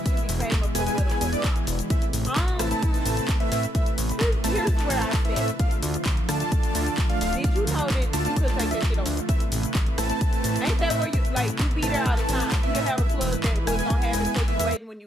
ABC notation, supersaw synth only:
X:1
M:4/4
L:1/16
Q:1/4=130
K:Am
V:1 name="Supersaw synth"
[^G,B,EBe] z4 z [G,B,EB^g] [G,B,EBg]3 [G,B,EBg] [G,B,EBd] z4 | [A,CEBe] z4 z [A,CEBa] [A,CEBa]6 [A,CEBe] [A,CEBe] z | [A,CEBe] z4 z [A,CEBa] [A,CEBa]6 [A,CEBe] [A,CEBe] z | [A,DFdf] z4 z [A,DFda] [A,DFda]6 [A,DFdf] [A,DFdf] z |
[A,DFdf] z4 z [A,DFda] [A,DFda]3 [A,DFda] [A,DFde] z4 | [A,CEBe] z4 z [A,CEBa] [A,CEBa]6 [A,CEBe] [A,CEBe] z | [A,CEBe] z4 z [A,CEBa] [A,CEBa]6 [A,CEBe] [A,CEBe] z | [^G,B,EBe] z4 z [G,B,EB^g] [G,B,EBg]6 [G,B,EBe] [G,B,EBe] z |]